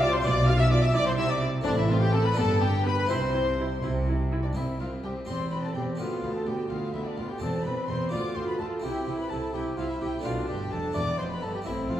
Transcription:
Already playing: double bass section C2, harpsichord C3 C4 F4 A4, cello section C3
0.00 viola section F4, violin section D5 D6, trumpet D5
0.12 violin section C5 C6, trumpet C5
0.21 double bass section B1, harpsichord B2 F4 G4, cello section B2, viola section F4, violin section D5 D6, trumpet D5
0.47 viola section F4, violin section F5 F6, trumpet F5
0.58 violin section E5 E6, trumpet E5
0.70 viola section F4, violin section D5 D6, trumpet D5
0.82 violin section E5 E6, trumpet E5
0.92 double bass section C2, cello section C3, harpsichord C3 E4, viola section E4, violin section D5 D6
0.96 trumpet D5
1.06 violin section C5 C6, trumpet C5
1.18 viola section E4, violin section E5 E6, trumpet E5
1.29 violin section D5 D6, trumpet D5
1.42 viola section E4
1.61 double bass section A1, harpsichord A3 C4 E4, violin section D4
1.65 harpsichord A2, cello section A2, viola section C4, trumpet D4, violin section D5
1.77 violin section E4 E5, trumpet E4
1.88 viola section C4, violin section F4 F5, trumpet F4
2.00 violin section G4 G5, trumpet G4
2.13 viola section C4, violin section A4 A5, trumpet A4
2.24 violin section B4 B5, trumpet B4
2.32 harpsichord B3 D4 G4
2.36 double bass section G1, harpsichord G2, cello section G2, viola section B3, violin section A4 A5, trumpet A4
2.61 viola section B3, violin section G4 G5, trumpet G4
2.86 viola section B3, violin section B4 B5, trumpet B4
3.05 harpsichord C4 E4 G4, violin section C6
3.10 double bass section C2, harpsichord C3, cello section C3, viola section E4, violin section C5, trumpet C5
3.34 viola section E4
3.59 viola section E4
3.82 double bass section C2, harpsichord C3, cello section C3, viola section E4
4.07 viola section E4
4.31 viola section E4
4.43 trumpet D4, violin section D5
4.53 double bass section C2, cello section C2, harpsichord C2 C4 G4, viola section C4, trumpet E4, violin section E5
4.79 double bass section C2, cello section C2, harpsichord C2, viola section C4, trumpet F4, violin section E5 F5
5.03 double bass section C2, harpsichord C2, cello section C2, viola section C4, trumpet G4, violin section E5 G5
5.25 double bass section E1, harpsichord E2 C4 G4, cello section E2, viola section C4, trumpet C5, violin section G5 C6
5.51 double bass section E1, cello section E2, harpsichord E2, viola section C4, trumpet B4, violin section G5 B5
5.62 trumpet A4, violin section A5
5.74 double bass section E1, cello section E2, harpsichord E2, viola section C4, trumpet G4, violin section G5
5.95 double bass section D2, harpsichord D2 B3 G4, cello section D2, viola section B3, violin section F5 G5
6.00 trumpet F4
6.22 cello section D2, double bass section D2, harpsichord D2, viola section B3, violin section G5
6.34 trumpet A4, violin section A5
6.45 cello section D2, double bass section D2, harpsichord D2, viola section B3, trumpet G4, violin section G5
6.69 double bass section D2, cello section D2, harpsichord D2, viola section B3, trumpet F4, violin section F5 G5
6.93 double bass section D2, cello section D2, harpsichord D2, viola section B3, trumpet E4, violin section E5 G5
7.06 trumpet D4, violin section D5
7.17 double bass section D2, cello section D2, harpsichord D2, viola section B3, trumpet F4, violin section F5 G5
7.29 trumpet G4, violin section G5
7.38 double bass section E1, cello section E2, harpsichord E2 C4 G4, viola section C4, trumpet A4, violin section G5 A5
7.64 double bass section E1, cello section E2, harpsichord E2, viola section C4, trumpet B4, violin section G5 B5
7.88 double bass section E1, harpsichord E2, cello section E2, viola section C4, trumpet C5, violin section G5 C6
8.09 double bass section D2, harpsichord D2 B3 F4, cello section D2, viola section F4, trumpet D5, violin section G5 D6
8.36 cello section D2, harpsichord D2, double bass section D2, viola section F4, trumpet C5, violin section G5 C6
8.48 trumpet B4, violin section B5
8.59 cello section D2, harpsichord D2, double bass section D2, viola section F4, trumpet A4, violin section G5 A5
8.80 double bass section C2, harpsichord C3 C4 E4, cello section C3, trumpet G4, violin section G5
8.84 viola section E4
9.07 double bass section C2, cello section C3, harpsichord C3, viola section E4, violin section G5
9.18 trumpet B4, violin section B5
9.30 double bass section C2, harpsichord C3, cello section C3, viola section E4, trumpet A4, violin section G5 A5
9.53 double bass section C2, cello section C3, harpsichord C3, viola section E4, trumpet G4, violin section G5
9.77 double bass section C2, harpsichord C3, cello section C3, viola section E4, trumpet F4, violin section F5 G5
9.89 trumpet E4, violin section E5
10.00 double bass section C2, harpsichord C3, cello section C3, viola section E4, trumpet G4, violin section G5
10.19 harpsichord A3 D4 F4
10.24 double bass section B1, harpsichord B2, cello section B2, viola section D4, trumpet F4, violin section F5 A5
10.48 double bass section G1, harpsichord G2, cello section G2, trumpet G4, violin section G5
10.71 double bass section F1, harpsichord F2, cello section F2, trumpet A4, violin section A5
10.92 double bass section E1, harpsichord E2 B3 E4, cello section E2, viola section B3, trumpet D5, violin section G5 D6
11.18 double bass section F1, harpsichord F2, cello section F2, trumpet C5, violin section C6
11.30 trumpet B4, violin section B5
11.41 double bass section G1, harpsichord G2, cello section G2, trumpet A4, violin section A5
11.54 trumpet G4, violin section G5
11.62 double bass section A1, harpsichord A2 C4 E4, cello section A2, violin section E5 G5
11.66 viola section C4, trumpet E4
11.88 double bass section F1, harpsichord F2, cello section F2, trumpet F4, violin section F5

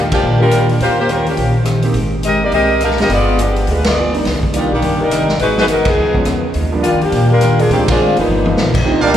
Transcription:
Already playing: upright bass D#2, steel-string acoustic guitar D#3 G3 D4 F4
0.12 saxophone section F3 A#3 D4 G4, kick, ride
0.22 upright bass A#2, steel-string acoustic guitar D#3 G3 D4 F4
0.39 saxophone section G3 D4 F4 A#4, grand piano A#3 D4 F4 G4
0.51 steel-string acoustic guitar D#3 G3 D4 F4, cross-stick, closed hi-hat
0.69 open hi-hat
0.80 upright bass D#2, steel-string acoustic guitar D#3 C#4 G4 C5, saxophone section A#3 F4 G4 C5, open hi-hat
0.99 saxophone section A#3 F4 G4 C5
1.08 steel-string acoustic guitar D#3 C#4 G4 C5, saxophone section G3 C#4 F4 A#4, closed hi-hat
1.26 saxophone section F3 A#3 C#4 G4, open hi-hat
1.37 upright bass A#1, steel-string acoustic guitar D#3 C#4 G4 C5, open hi-hat
1.63 steel-string acoustic guitar D#3 C#4 G4 C5, cross-stick, closed hi-hat
1.82 grand piano A#3 C4 D#4 G4, open hi-hat
1.93 upright bass G#1, steel-string acoustic guitar G#3 C4 G4 A#4, open hi-hat
2.23 steel-string acoustic guitar G#3 C4 G4 A#4, saxophone section C4 G4 A#4 D#5, closed hi-hat
2.42 saxophone section A#3 D#4 G4 D5
2.52 upright bass C2, steel-string acoustic guitar G#3 C4 G4 A#4, saxophone section C4 G4 A#4 D#5, open hi-hat
2.80 steel-string acoustic guitar G#3 C4 G4 A#4, saxophone section D4 G4 A#4 F5, cross-stick, closed hi-hat
2.91 snare
2.97 upright bass G#1, grand piano G#3 B3 D4 F4, saxophone section A#4, snare, open hi-hat
3.01 saxophone section C4 G4 D#5
3.09 upright bass G1, steel-string acoustic guitar G3 B3 F4 G#4, saxophone section B3 F4 G#4 D5, open hi-hat
3.38 saxophone section F3 B3 D4 G4, steel-string acoustic guitar G3 B3 F4 G#4, closed hi-hat
3.56 open hi-hat
3.67 upright bass D2, steel-string acoustic guitar G3 B3 F4 G#4, open hi-hat
3.71 saxophone section G#3 D4 F4 B4
3.84 saxophone section B3 F4 G#4 D5, snare, ride
3.96 steel-string acoustic guitar G3 B3 F4 G#4
4.13 grand piano G3 A#3 D4 D#4, open hi-hat
4.24 upright bass C2, steel-string acoustic guitar C3 D#3 A#3 D4, snare, open hi-hat
4.43 kick
4.52 steel-string acoustic guitar C3 D#3 A#3 D4, grand piano G3 A#3 D4 D#4, saxophone section G3 A#3 D4 F4, closed hi-hat
4.72 upright bass B1, saxophone section D#3 A#3 D4 G4
4.80 upright bass G1, steel-string acoustic guitar C3 D#3 A#3 D4, open hi-hat
5.01 saxophone section G3 D4 D#4 A#4
5.10 steel-string acoustic guitar C3 D#3 A#3 D4, cross-stick, closed hi-hat
5.29 snare
5.37 upright bass G#1, steel-string acoustic guitar G#2 F#3 B3 D#4, saxophone section D#4 B4, open hi-hat
5.41 saxophone section G#3 F#4
5.56 grand piano F#3 A#3 B3 D#4, saxophone section G#3 D#4 F#4, snare
5.60 saxophone section B4
5.66 steel-string acoustic guitar G#2 F#3 B3 D#4, closed hi-hat
5.71 saxophone section F#3 B3 D#4 A#4
5.85 upright bass D2, saxophone section F3 B3 D#4 G#4, kick, ride
5.95 upright bass C#2, steel-string acoustic guitar C#3 F3 B3 D#4
6.14 grand piano F3 G#3 B3 C#4, kick
6.24 upright bass E2, steel-string acoustic guitar C#3 F3 B3 D#4, cross-stick, closed hi-hat
6.54 upright bass D#2, steel-string acoustic guitar D#3 G3 D4 F4, open hi-hat
6.72 grand piano F3 G3 A#3 D4
6.83 steel-string acoustic guitar D#3 G3 D4 F4, saxophone section G3 A#3 D4 F4, closed hi-hat
6.93 upright bass F2
7.01 upright bass D2, saxophone section F3 A#3 D4 G4, open hi-hat
7.12 upright bass A#2, steel-string acoustic guitar D#3 G3 D4, open hi-hat
7.16 steel-string acoustic guitar F4
7.31 saxophone section G3 D4 F4 A#4
7.41 steel-string acoustic guitar D#3 G3 D4 F4, cross-stick, closed hi-hat
7.59 saxophone section F3 A#3 D4 G#4, open hi-hat
7.68 upright bass D2, steel-string acoustic guitar D3 G#3, saxophone section D#3 G#3 C4 G4, grand piano F3 G#3 C4 D4, open hi-hat
7.72 steel-string acoustic guitar C4 F4
7.88 saxophone section G#3 C4 D4 F4, kick, ride
7.99 steel-string acoustic guitar D3 G#3 C4 F4
8.15 upright bass F#1, grand piano F3 A#3 B3 F4, saxophone section F3 D#4, open hi-hat
8.19 saxophone section A#3 B3
8.27 upright bass G1, steel-string acoustic guitar G2 F3 B3 D#4
8.46 high tom
8.57 upright bass A#1, steel-string acoustic guitar G2 F3 B3 D#4, snare
8.74 kick, crash
8.84 upright bass C2, steel-string acoustic guitar C3 F3 A#3 D#4, trombone section D#3 G3 A#3 C4, grand piano G3 A#3 D4 D#4 F4
9.01 trombone section D#3 G3 A#3 D4, trumpet section D#4 A#4 D5 F5
9.13 steel-string acoustic guitar C3

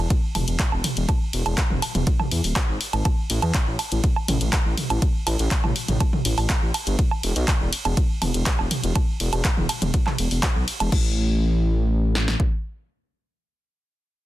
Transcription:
0.10 kick, closed hi-hat, ride
0.35 detuned saw bass E1, mid tom, open hi-hat, ride, low woodblock
0.48 detuned saw bass E1, closed hi-hat
0.59 kick, clap, closed hi-hat, ride
0.72 detuned saw bass E1, low woodblock
0.84 mid tom, open hi-hat, ride
0.97 detuned saw bass E1, closed hi-hat
1.09 kick, closed hi-hat, ride, low woodblock
1.33 detuned saw bass E1, open hi-hat, ride
1.46 detuned saw bass E1, closed hi-hat, low woodblock
1.58 kick, clap, closed hi-hat, ride
1.70 detuned saw bass E1, mid tom
1.82 open hi-hat, ride, low woodblock
1.95 detuned saw bass E1, closed hi-hat, mid tom
2.07 kick, closed hi-hat, ride
2.20 mid tom, low woodblock
2.31 detuned saw bass E2, open hi-hat, ride
2.44 detuned saw bass D1, open hi-hat
2.56 kick, clap, closed hi-hat, ride, low woodblock
2.69 detuned saw bass G#1
2.81 open hi-hat, ride
2.93 detuned saw bass G#1, closed hi-hat, low woodblock
3.05 kick, closed hi-hat, ride, low woodblock
3.30 detuned saw bass A1, open hi-hat, ride
3.42 detuned saw bass E2, closed hi-hat, low woodblock
3.54 kick, clap, closed hi-hat, ride
3.67 detuned saw bass A1
3.79 open hi-hat, ride, low woodblock
3.92 detuned saw bass A1, closed hi-hat
4.04 kick, closed hi-hat, ride
4.16 low woodblock
4.28 detuned saw bass A1, mid tom, open hi-hat, ride
4.41 detuned saw bass A1, closed hi-hat
4.53 kick, clap, closed hi-hat, ride, low woodblock
4.66 detuned saw bass A1
4.77 mid tom, open hi-hat, ride
4.90 detuned saw bass A1, closed hi-hat, low woodblock
5.02 kick, closed hi-hat, ride
5.27 detuned saw bass A1, open hi-hat, ride, low woodblock
5.39 detuned saw bass A1, closed hi-hat
5.51 kick, clap, closed hi-hat, ride
5.64 detuned saw bass A1, mid tom, low woodblock
5.76 open hi-hat, ride
5.88 detuned saw bass A1, closed hi-hat, mid tom
6.00 kick, closed hi-hat, ride, low woodblock
6.13 mid tom
6.25 detuned saw bass A1, open hi-hat, ride
6.38 detuned saw bass A1, open hi-hat, low woodblock
6.50 kick, clap, closed hi-hat, ride
6.62 detuned saw bass A1
6.74 open hi-hat, ride, low woodblock
6.87 detuned saw bass G1, closed hi-hat
6.99 kick, closed hi-hat, ride
7.11 low woodblock
7.23 detuned saw bass E1, open hi-hat, ride
7.36 detuned saw bass B1, closed hi-hat
7.48 kick, clap, closed hi-hat, ride, low woodblock
7.61 detuned saw bass E1
7.73 open hi-hat, ride
7.85 detuned saw bass E1, closed hi-hat, low woodblock
7.97 kick, closed hi-hat, ride
8.22 detuned saw bass E1, mid tom, open hi-hat, ride, low woodblock
8.34 detuned saw bass E1, closed hi-hat
8.46 kick, clap, closed hi-hat, ride
8.59 detuned saw bass E1, low woodblock
8.71 mid tom, open hi-hat, ride
8.84 detuned saw bass E1, closed hi-hat
8.95 kick, closed hi-hat, ride, low woodblock
9.20 detuned saw bass E1, open hi-hat, ride
9.33 detuned saw bass E1, closed hi-hat, low woodblock
9.45 kick, clap, closed hi-hat, ride
9.57 detuned saw bass E1, mid tom
9.69 open hi-hat, ride, low woodblock
9.82 detuned saw bass E1, closed hi-hat, mid tom
9.94 kick, closed hi-hat, ride
10.07 clap, mid tom, low woodblock
10.18 detuned saw bass E1, open hi-hat, ride
10.31 detuned saw bass E1, open hi-hat
10.43 kick, clap, closed hi-hat, ride, low woodblock
10.56 detuned saw bass B1
10.68 open hi-hat, ride
10.80 detuned saw bass E1, closed hi-hat, low woodblock
10.92 detuned saw bass A1, kick, crash
12.15 snare
12.28 snare
12.40 kick

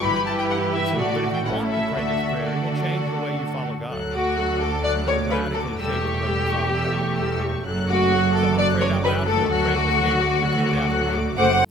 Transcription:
0.02 double bass section G1, cello section G2, viola section E3 E4, violin section G4 B4 B5
0.15 violin section B5
0.26 violin section A5
0.39 violin section G5
0.50 violin section F#5
0.73 violin section E5
0.97 double bass section A1, cello section A2, viola section A3 F#4, violin section F#4 A4 D5
1.34 violin section G5
1.45 double bass section A1, cello section A2, viola section A3 C#4, violin section E4 A4 F#5
1.70 violin section E5
1.94 double bass section D2, cello section D3, viola section A3 D4, violin section F#4 A4 E5
2.43 viola section A3 D4, violin section F#4 A4 D5
3.90 cello section D2, double bass section D2, viola section F#3 A4, violin section F#6
4.13 viola section A3 F#4, violin section F#4 D6
4.37 viola section F#3 A4, violin section F#6
4.61 viola section A3 F#4, violin section A4 D6
4.83 viola section F#3 A4, violin section D5 F#6
5.07 viola section A3 F#4, violin section C#5 D6
5.31 viola section F#3 A4, violin section B4 F#6
5.54 viola section A3 F#4, violin section A4 D6
5.77 double bass section E1, cello section E2, viola section G3 A4, violin section G4 E6
6.01 viola section A3 G4, violin section C#6
6.24 viola section G3 A4, violin section E6
6.48 viola section A3 G4, violin section C#6
6.72 viola section G3 A4, violin section E6
6.95 viola section A3 G4, violin section C#6
7.19 viola section G3 A4, violin section E6
7.42 viola section A3 G4, violin section C#6
7.64 double bass section F#1, cello section F#2, viola section F#3 A4, violin section F#6
7.88 viola section A3 F#4, violin section F#4 D6
8.12 viola section F#3 A4, violin section F#6
8.35 viola section A3 F#4, violin section A4 D6
8.58 viola section F#3 A4, violin section D5 F#6
8.82 viola section A3 F#4, violin section C#5 D6
9.04 viola section F#3 A4, violin section B4 F#6
9.28 viola section A3 F#4, violin section A4 D6
9.50 cello section D2, double bass section D2, viola section F#3 A4, violin section F#4 F#6
9.74 viola section A3 F#4, violin section D6
9.97 viola section F#3 A4, violin section F#6
10.21 viola section A3 F#4, violin section D6
10.44 viola section F#3 A4, violin section F#6
10.68 viola section A3 F#4, violin section D6
10.91 viola section F#3 A4, violin section F#6
11.14 viola section A3 F#4, violin section D6
11.36 double bass section F#1, cello section F#2, viola section A3 C5, violin section F#5 D6

